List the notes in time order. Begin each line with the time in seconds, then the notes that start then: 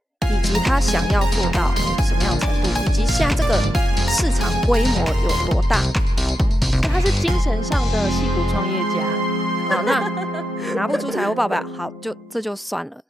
0.22 F3 G#3 C4 F4 F5 G#5, kick, closed hi-hat, tambourine
0.33 C4, closed hi-hat
0.44 F1 G#3, open hi-hat, tambourine
0.55 F3 A#5, closed hi-hat, tambourine
0.66 F4, kick, clap, closed hi-hat, tambourine
0.77 C4, closed hi-hat, tambourine
0.88 F1 G#3 G#4 G#5, open hi-hat, tambourine
0.99 F3, closed hi-hat, tambourine
1.10 F4, kick, closed hi-hat, tambourine
1.21 C4 A#5, closed hi-hat, tambourine
1.32 F1 G#3, open hi-hat, tambourine
1.43 F1 F3, closed hi-hat, tambourine
1.54 F4 F5 C6, kick, clap, closed hi-hat, tambourine
1.65 C4, closed hi-hat, tambourine
1.76 D#1 G#3 C6, open hi-hat, tambourine
1.87 F3, closed hi-hat, tambourine
1.98 A#3 D4 G#5, kick, closed hi-hat, tambourine
2.09 A#3, closed hi-hat
2.20 A#1 F3, open hi-hat, tambourine
2.31 D3, closed hi-hat, tambourine
2.42 D4 D5 G#5, kick, clap, closed hi-hat
2.53 A#3, closed hi-hat, tambourine
2.64 A#1 F3, open hi-hat, tambourine
2.75 D3 G#5, closed hi-hat, tambourine
2.86 D4, kick, closed hi-hat, tambourine
2.97 A#3, closed hi-hat, tambourine
3.08 A#1 F3 F5, kick, open hi-hat, tambourine
3.20 A#1 D3, closed hi-hat, tambourine
3.31 A#1 D4, kick, clap, closed hi-hat, tambourine
3.42 A#3 D5, closed hi-hat, tambourine
3.53 G#1 F3, open hi-hat, tambourine
3.64 D3, closed hi-hat, tambourine
3.75 G#3 C4 F4 F5 G#5, kick, closed hi-hat, tambourine
3.86 C4, closed hi-hat
3.97 F1 G#3, open hi-hat, tambourine
4.08 F3 A#5, closed hi-hat, tambourine
4.19 F4, kick, clap, closed hi-hat, tambourine
4.30 C4, closed hi-hat, tambourine
4.41 F1 G#3 G#4 G#5, open hi-hat, tambourine
4.52 F3, closed hi-hat, tambourine
4.63 F4, kick, closed hi-hat, tambourine
4.74 C4 A#5, closed hi-hat, tambourine
4.85 F1 G#3, open hi-hat, tambourine
4.96 F1 F3, closed hi-hat, tambourine
5.07 F4 A#4 A#5 C6, kick, clap, closed hi-hat, tambourine
5.18 C4, closed hi-hat, tambourine
5.29 D#1 G#3 C6, open hi-hat, tambourine
5.40 F3, closed hi-hat, tambourine
5.51 kick, closed hi-hat, tambourine
5.62 closed hi-hat, tambourine
5.73 C2, open hi-hat, tambourine
5.84 closed hi-hat, tambourine
5.95 kick, clap, closed hi-hat
6.07 closed hi-hat, tambourine
6.17 C2, open hi-hat, tambourine
6.29 closed hi-hat, tambourine
6.40 kick, closed hi-hat, tambourine
6.51 closed hi-hat, tambourine
6.62 C2, kick, open hi-hat, tambourine
6.73 C2, closed hi-hat, tambourine
6.84 kick, clap, closed hi-hat, tambourine
6.95 closed hi-hat, tambourine
7.06 G1, open hi-hat, tambourine
7.17 closed hi-hat, tambourine
7.28 F1 F3 G#3 C4 G#5 C6, kick, snare
7.72 F1 F3 G#5 C6, kick, crash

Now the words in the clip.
以及他想要做到什么样程度，以及现在这个市场规模有多大。哦，所以他是精神上的戏骨创业家。好，那拿不出财务报表，好，就这就算了。